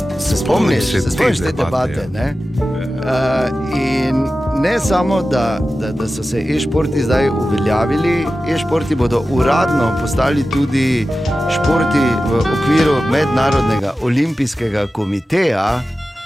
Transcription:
Already playing: F#1 E3 G3 D4 F#5
0.28 E3 D4, kick
0.32 E1 B3 F#4 G4, closed hi-hat
1.07 F#1, kick, closed hi-hat
1.45 cross-stick, closed hi-hat
1.84 G1
2.20 A1, kick, closed hi-hat
2.55 C2 C3 A#3, kick, closed hi-hat
2.59 D#4 A4 D5
2.99 G4
3.34 D2, closed hi-hat
3.71 D2 F4, cross-stick, closed hi-hat
4.10 D#4
4.46 A#1, kick, closed hi-hat
4.82 C2 C3 A#3 C4, kick, closed hi-hat
4.87 D4 D#4
5.60 D2, kick, closed hi-hat
5.98 cross-stick, closed hi-hat
6.37 D#2
6.56 D4 G4
6.73 G1 D#4 A4, kick, closed hi-hat
6.93 F4 A#4
7.09 F1 F3 D#4 G#4, kick, closed hi-hat
7.14 G#3 G5
7.49 G4
7.88 G1, closed hi-hat
8.25 G1 F4, cross-stick, closed hi-hat
8.99 G1, kick, closed hi-hat
9.35 F3 D#4, kick, closed hi-hat
9.39 F1 F4 G4 A#4
10.13 G1, kick, closed hi-hat
10.51 cross-stick, closed hi-hat
10.91 G#1
11.09 A#4 D#5
11.25 G1 D5 G5, kick, closed hi-hat
11.31 F4
11.46 C5 F5
11.62 F1 F3 D#4, kick, closed hi-hat
11.66 G#3 G5
12.40 G1, kick, closed hi-hat
12.44 G4
12.78 G1, snare, closed hi-hat
13.11 A#4
13.20 G#4
13.52 G1, kick, closed hi-hat

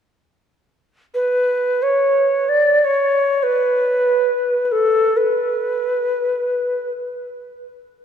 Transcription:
1.14 B4
1.82 C#5
2.49 D5
2.84 C#5
3.43 B4
4.65 B4
4.72 A4
5.17 B4

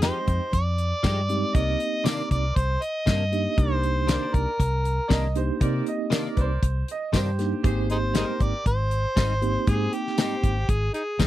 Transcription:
Already playing: G#3 C4 D#4 G5
0.02 F3 G#3 D#4 G4 C5, snare, closed hi-hat, tambourine
0.28 F2, kick, closed hi-hat
0.53 F2 D5, kick, closed hi-hat
0.78 closed hi-hat
1.03 G2 F3 G#3 D#4 G4, kick, snare, closed hi-hat, tambourine
1.29 G#3 C4 D#4 G4, closed hi-hat
1.53 C2 A#3 C4 D#4 G4 A#4 D5 D#5, kick, closed hi-hat
1.80 closed hi-hat
2.04 C3 D#3 A#3 D4 A#4 D5, snare, closed hi-hat, tambourine
2.31 C2 D5, kick, closed hi-hat
2.56 C2 C5, kick, closed hi-hat
2.82 D#5, closed hi-hat
3.06 G2 C3 D#3 A#3 D4, kick, snare, closed hi-hat, tambourine
3.32 A#3 D4 D#4 G4, closed hi-hat
3.57 C2 A#3 D4 D#4 G4 A#4 C5 D5, kick, closed hi-hat
3.83 closed hi-hat
4.07 C3 D#3 A#3 D4 A#4 C5 D5, snare, closed hi-hat, tambourine
4.34 C2 A#4, kick, closed hi-hat
4.60 C2, kick, closed hi-hat
4.85 closed hi-hat
5.08 C2 C3 D#3 A#3 D4 D5, kick, snare, closed hi-hat, tambourine
5.12 D#5
5.35 A#3 D4 D#4 G4 C5, closed hi-hat
5.60 C3 A#3 C4 D#4 G4 A#4 D5, kick, closed hi-hat
5.87 D#5, closed hi-hat
6.10 C3 D#3 A#3 D4 A#4 D5, snare, closed hi-hat, tambourine
6.36 C2 B4, kick, closed hi-hat
6.41 C5
6.63 C2, kick, closed hi-hat
6.88 D#5, closed hi-hat
7.13 G2 C3 D#3 A#3 D4 G4 C5, kick, snare, closed hi-hat, tambourine
7.39 A#3 D4 D#4 G4, snare, closed hi-hat
7.63 G#1 A#3 C4 D#4 G4 G#4 C5, kick, closed hi-hat
7.90 D#4 G#4 C5, closed hi-hat
8.14 G#2 G3 C4 D#4 G4 G#4 A#4 C5, snare, closed hi-hat, tambourine
8.40 G#1 D5, kick, closed hi-hat
8.66 G#1 C5, kick, closed hi-hat
8.91 closed hi-hat
9.16 G#1 G#2 G3 C4 D#4, kick, snare, closed hi-hat, tambourine
9.41 A#3 C4 D#4 G4, closed hi-hat
9.67 G#2 A#3 C4 D#4 G4 G#4 C5, kick, closed hi-hat
9.93 G4, closed hi-hat
10.07 snare
10.17 G#2 G3 C4 D#4 G4 C5, snare, closed hi-hat, tambourine
10.44 G#1, kick, closed hi-hat
10.69 G#1 G#4, kick, closed hi-hat
10.94 D#4 G#4, closed hi-hat
11.19 D#2 G#2 G3 C4 D#4, kick, snare, closed hi-hat, tambourine

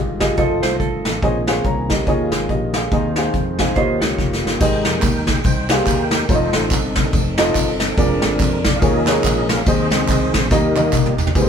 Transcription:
Already playing: G1 G#2 D#3 G#3 F4 G4
0.20 F4 G4 G#4 D#5, kick, snare, closed hi-hat
0.37 F1 A3 F4 A4 C5 D#5, kick, closed hi-hat
0.62 C2 C5, snare, closed hi-hat
0.80 G1 A4, kick, closed hi-hat
1.05 A1, snare, closed hi-hat
1.22 A#1 A#2 A#3 C4 C#4 G#4 C5 C#5 D#5, kick, closed hi-hat
1.47 G#4 C5 C#5 F5, snare, closed hi-hat
1.64 C2 C#5 A#5, kick, closed hi-hat
1.90 G4 D#5, kick, snare, closed hi-hat
2.05 D#2 D#3 F4 G#4 C#5 D#5, kick, closed hi-hat
2.32 G#1, snare, closed hi-hat
2.49 A#1 G4 D#5, kick, closed hi-hat
2.73 G#4 F5, snare, closed hi-hat
2.91 D#2 D#3 G#3 C4 D#4 G#4 C5 D#5, kick, closed hi-hat
3.16 D#4 G#4 C5 F5, snare, closed hi-hat
3.33 F2, kick, closed hi-hat
3.59 D#4 G#4 C5 F5, kick, snare, closed hi-hat
3.75 D#2 D#3 A#3 C#4 F4 G4 C5 C#5 D#5, kick, closed hi-hat
4.01 C#2 C#5, snare, closed hi-hat
4.18 F1, kick, snare
4.33 snare
4.45 G1, snare
4.60 G#1 G#2 D#4 G4 G#4 A#4 C5 D#5 G5, kick, crash, tambourine
4.85 F2 C3 G3 A#3, snare, ride, tambourine
5.02 D#2, kick, clap, ride, tambourine
5.27 G#4, kick, snare, ride, tambourine
5.44 C2 D#4 C5 G5, kick, ride, tambourine
5.70 C3 G3 A#3 D#4 G4 G#4 C5 F5, snare, clap, ride, tambourine
5.87 D#2 D#4 G4 A#4, kick, clap, ride, tambourine
6.11 snare, ride, tambourine
6.29 F1 D#4 F4 A4 C5 C#5, kick, ride, tambourine
6.35 D#5
6.53 A1, snare, ride, tambourine
6.70 G1 C4 D#4 A4, kick, clap, ride, tambourine
6.95 D#3 G3 A3, kick, snare, ride, tambourine
7.12 F1, kick, ride, tambourine
7.38 D#4 F4 A4 C5 D#5, snare, clap, ride, tambourine
7.55 G1 C4 D#4 A4, kick, clap, ride, tambourine
7.80 snare, ride, tambourine
7.97 F1 D3 G#3 C4 D4 F4 G#4 A#4 D5, kick, ride, tambourine
8.22 G#1, snare, ride, tambourine
8.39 F2, kick, clap, ride, tambourine
8.64 D5, kick, snare, ride, tambourine
8.76 F5
8.80 D#2 D#3 F3 G#3 C#4 D#4 F4 G#4 A#4 C#5 D#5, kick, ride, tambourine
9.07 D#4 F4 G#4 A#4 C#5, snare, clap, ride, tambourine
9.24 A#1, kick, clap, ride, tambourine
9.49 F5, snare, ride, tambourine
9.61 F5
9.66 D#2 D#3 G#3 C4 D#4 G#4 C5 D#5, kick, ride, tambourine
9.91 C#2, snare, ride, tambourine
10.08 C2, kick, clap, ride, tambourine
10.34 A#1 C5, kick, snare, ride, tambourine
10.50 D#2 D#3 G3 A#3 D#4 G4 A#4 D#5, kick, snare, tambourine
10.76 A#3 D#4 G4 A#4 D#5, clap, high tom, tambourine
10.93 G1, kick, clap, mid tom, tambourine
11.06 mid tom
11.18 floor tom, tambourine
11.27 floor tom
11.35 G#1 G#2 C3 G3 A#3 C4 D#4 G4 G#4 B4, kick, ride, tambourine
11.42 C5

